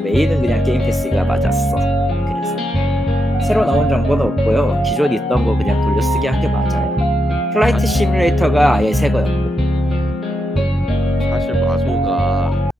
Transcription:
Already playing: clean electric guitar F3 G#3 C4 G#4
0.14 fingered electric bass F#1, clean electric guitar C#4, soft synth lead C#5
0.46 fingered electric bass F#1, clean electric guitar A#3, soft synth lead D#5
0.80 clean electric guitar C#4
1.11 fingered electric bass F1, clean electric guitar A#3, soft synth lead C#5
1.44 fingered electric bass C#2, clean electric guitar C#3, soft synth lead F5
1.76 fingered electric bass F#1, clean electric guitar C#4
2.09 clean electric guitar F3, soft synth lead G#5
2.42 clean electric guitar G#3
2.58 clean electric guitar A#3
2.74 fingered electric bass F#1, clean electric guitar C#4, soft synth lead G#5
3.06 fingered electric bass F#1, clean electric guitar A#3
3.34 soft synth lead F#5
3.40 clean electric guitar C#4, soft synth lead F5
3.72 fingered electric bass F1, clean electric guitar A#3
4.05 clean electric guitar C#3, soft synth lead D#5
4.37 fingered electric bass F#1, clean electric guitar C#4, soft synth lead C#5
4.54 soft synth lead C5
4.69 clean electric guitar F3, soft synth lead F5
4.96 soft synth lead G#5
5.03 clean electric guitar A#3, soft synth lead F#5
5.35 fingered electric bass C#2, clean electric guitar C4, soft synth lead G#5
5.67 fingered electric bass C#2, clean electric guitar G#3, soft synth lead A#5
6.01 clean electric guitar C4
6.32 fingered electric bass C2, clean electric guitar G#3, soft synth lead G#5
6.65 clean electric guitar F3
6.97 fingered electric bass C#2, clean electric guitar C4, soft synth lead F5
7.31 clean electric guitar F3
7.62 fingered electric bass C#2, clean electric guitar G#3, soft synth lead D#5
7.81 soft synth lead F5
7.87 soft synth lead F#5
7.93 fingered electric bass C#2, clean electric guitar C4, soft synth lead F5
8.27 fingered electric bass C#2, clean electric guitar G#3
8.60 clean electric guitar C4
8.93 fingered electric bass C2, clean electric guitar G#3
9.26 clean electric guitar F3
9.58 fingered electric bass C#2, clean electric guitar C4
9.91 clean electric guitar F3
10.23 clean electric guitar G#3
10.56 fingered electric bass F#1, clean electric guitar C#4, soft synth lead C#5
10.88 fingered electric bass F#1, clean electric guitar A#3, soft synth lead D#5
11.20 clean electric guitar C#4
11.53 fingered electric bass F1, clean electric guitar A#3, soft synth lead C#5
11.85 clean electric guitar C#3, soft synth lead F5
12.18 fingered electric bass F#1, clean electric guitar C#4
12.45 soft synth lead A#5
12.52 clean electric guitar F3, soft synth lead G#5

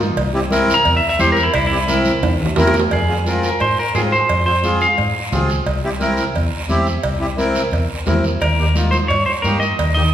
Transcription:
0.00 short guiro
0.17 fingered electric bass C2, cowbell, long guiro
0.33 accordion C4 E4 G4
0.51 accordion C4 E4 A#4, high conga, short guiro
0.70 short guiro
0.74 clean electric guitar A#5
0.85 fingered electric bass E2, cowbell, long guiro
0.97 clean electric guitar E5
1.09 clean electric guitar E5
1.19 fingered electric bass E2, accordion C4 E4 G4, clean electric guitar C5, high conga, short guiro
1.32 clean electric guitar A#4
1.37 short guiro
1.43 clean electric guitar E4
1.54 fingered electric bass C2, clean electric guitar E4, cowbell, long guiro
1.67 accordion C4, clean electric guitar E4
1.71 accordion E4 G4
1.88 accordion C4 E4 A#4, high conga, short guiro
2.05 high conga, short guiro
2.23 fingered electric bass E2, cowbell, high timbale, long guiro
2.40 low conga
2.46 low timbale
2.56 fingered electric bass E2, accordion C4 E4 A#4, low timbale, short guiro
2.67 low timbale
2.74 low conga, short guiro
2.79 low timbale
2.91 fingered electric bass F2, clean electric guitar G#4, cowbell, long guiro
3.08 accordion C4 F4 G#4
3.26 accordion C4 F4 A#4, high conga, short guiro
3.43 clean electric guitar A#4, high conga, short guiro
3.60 fingered electric bass G#2, clean electric guitar C5, cowbell, long guiro
3.79 clean electric guitar A#4
3.95 fingered electric bass G#2, accordion C4 F4 G#4, clean electric guitar G#4, high conga, low timbale, short guiro
4.12 clean electric guitar C5, short guiro
4.29 fingered electric bass F2, cowbell, long guiro
4.46 accordion C4 F4 G#4, clean electric guitar C5
4.63 accordion C4 F4 G#4, high conga, short guiro
4.81 clean electric guitar F5, high conga, short guiro
4.98 fingered electric bass G#2, cowbell, long guiro
5.32 fingered electric bass C#2, accordion C4 F4 G#4, high conga, low conga, low timbale, short guiro
5.50 short guiro
5.66 fingered electric bass C2, cowbell, long guiro
5.84 accordion C4 E4 G4
5.99 accordion C4 E4 A#4, high conga, short guiro
6.17 short guiro
6.35 fingered electric bass E2, cowbell, long guiro
6.69 fingered electric bass E2, accordion C4 E4 G4, high conga, short guiro
6.87 short guiro
7.03 fingered electric bass C2, cowbell, long guiro
7.20 accordion C4 E4 G4
7.37 accordion C4 E4 A#4, high conga, short guiro
7.55 short guiro
7.71 fingered electric bass E2, cowbell, long guiro
8.06 fingered electric bass E2, accordion C4 E4 A#4, high conga, low conga, low timbale, short guiro
8.24 short guiro
8.41 fingered electric bass D#2, clean electric guitar A#4, cowbell, long guiro
8.59 accordion A#3 D#4 G4
8.75 accordion A#3 D#4 F4, high conga, short guiro
8.91 clean electric guitar C5, high conga, short guiro
9.08 fingered electric bass G2, clean electric guitar C#5, cowbell, long guiro
9.26 clean electric guitar C5
9.42 fingered electric bass G2, accordion A#3 D#4 G4, clean electric guitar A#4, high conga, short guiro
9.60 clean electric guitar D#5, short guiro
9.79 fingered electric bass D#2, cowbell, long guiro
9.95 accordion A#3 D#4 G4, clean electric guitar D#5, low conga

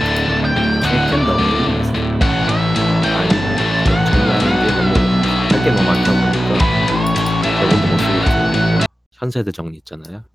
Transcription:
Already playing: lead electric guitar A5
0.00 picked electric bass D1, clean electric guitar D2 A2 D3 A3 E4
0.28 picked electric bass D1, distorted electric guitar D2, clean electric guitar A2 D3 A3 E4
0.41 clean electric guitar D3 A3 E4, lead electric guitar G5
0.55 picked electric bass D1, clean electric guitar D2 A2 D3 A3 E4
0.82 picked electric bass D1, distorted electric guitar D2, clean electric guitar A2 D3 A3 E4, lead electric guitar F#5
0.96 clean electric guitar D3 A3 E4
1.11 picked electric bass D1, distorted electric guitar D2 A2, lead electric guitar D5
1.24 clean electric guitar D3 A3 E4
1.38 picked electric bass D1, distorted electric guitar D2, clean electric guitar A2 D3 A3 E4
1.52 clean electric guitar D3 A3 E4
1.66 picked electric bass D1, clean electric guitar D2 A2 D3 A3 E4
1.80 clean electric guitar D3 A3 E4
1.93 picked electric bass D1, distorted electric guitar D2, clean electric guitar A2 D3 A3 E4
2.21 picked electric bass A1, clean electric guitar A2 E3 A3 C#4 E4 A4, lead electric guitar F#5, kick, ride
2.48 picked electric bass A1, distorted electric guitar A2 E3, clean electric guitar A3 C#4 E4 A4, lead electric guitar E5, ride
2.63 clean electric guitar A3 C#4 E4 A4
2.76 picked electric bass A1, clean electric guitar A2 E3 A3 C#4 E4 A4, ride
3.03 picked electric bass A1, distorted electric guitar A2 E3, clean electric guitar A3 C#4 E4 A4, lead electric guitar G5, ride
3.17 clean electric guitar A3 C#4 E4 A4
3.30 picked electric bass G1, distorted electric guitar A2 E3, lead electric guitar A5, snare, ride
3.45 clean electric guitar A3 C#4 E4 A4
3.58 picked electric bass A1, distorted electric guitar A2 E3, clean electric guitar A3 C#4 E4 A4, ride
3.71 clean electric guitar A3 C#4 E4 A4
3.85 picked electric bass A1, clean electric guitar A2 E3 A3 C#4 E4 A4, lead electric guitar F#5, kick, ride
3.99 clean electric guitar A3 C#4 E4 A4
4.13 picked electric bass B1, clean electric guitar B2 F#3 B3 D4 F#4 B4, kick, ride
4.40 picked electric bass B1, clean electric guitar B2 F#3 B3 D4 F#4 B4, lead electric guitar F#5, ride
4.68 picked electric bass B1, distorted electric guitar B2 F#3, clean electric guitar B3 D4 F#4 B4, ride
4.81 clean electric guitar B3 D4 F#4 B4
4.95 picked electric bass B1, clean electric guitar B2 F#3 B3 D4 F#4 B4, lead electric guitar E5, kick, ride
5.23 picked electric bass B1, distorted electric guitar B2 F#3, clean electric guitar B3 D4 F#4 B4, ride
5.37 clean electric guitar B3 D4 F#4 B4
5.50 picked electric bass B1, distorted electric guitar B2 F#3, lead electric guitar F#5, snare, ride
5.64 clean electric guitar B3 D4 F#4 B4
5.77 picked electric bass B1, distorted electric guitar B2 F#3, clean electric guitar B3 D4 F#4 B4, ride
5.92 clean electric guitar B3 D4 F#4 B4
6.05 picked electric bass B1, clean electric guitar B2 F#3 B3 D4 F#4 B4, ride
6.20 clean electric guitar B3 D4 F#4 B4
6.33 picked electric bass B1, distorted electric guitar B2 F#3, clean electric guitar B3 D4 F#4 B4, ride
6.60 picked electric bass A1, clean electric guitar A2 E3 A3 C#4 E4 A4, lead electric guitar B4, kick, ride
6.88 picked electric bass A1, distorted electric guitar A2 E3, clean electric guitar A3 C#4 E4 A4, lead electric guitar C#5, ride
7.02 clean electric guitar A3 C#4 E4 A4
7.16 picked electric bass A1, clean electric guitar A2 E3 A3 C#4 E4 A4, ride
7.42 picked electric bass A1, distorted electric guitar A2 E3, clean electric guitar A3 C#4 E4 A4, lead electric guitar E5, ride
7.57 clean electric guitar A3 C#4 E4 A4
7.71 picked electric bass G1, distorted electric guitar A2 E3, snare, ride
7.84 clean electric guitar A3 C#4 E4 A4
7.98 picked electric bass A1, distorted electric guitar A2 E3, clean electric guitar A3 C#4 E4 A4, ride
8.12 clean electric guitar A3 C#4 E4 A4
8.23 picked electric bass A1, clean electric guitar A2 E3 A3 C#4 E4, lead electric guitar F#5, kick, ride
8.28 clean electric guitar A4
8.40 clean electric guitar A3 C#4 E4 A4
8.54 picked electric bass A1, distorted electric guitar A2 E3, clean electric guitar A3 C#4 E4 A4, ride
8.80 picked electric bass A1, clean electric guitar A2 E3 A3, lead electric guitar E5, ride

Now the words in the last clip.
키넥트는 너무 훌륭해서. 아 아니 그 정리하는 게 너무 할 게 너무 많다 보니까 지금 대본도 못 쓰고 있어 가지고 현세대 정리 있잖아요.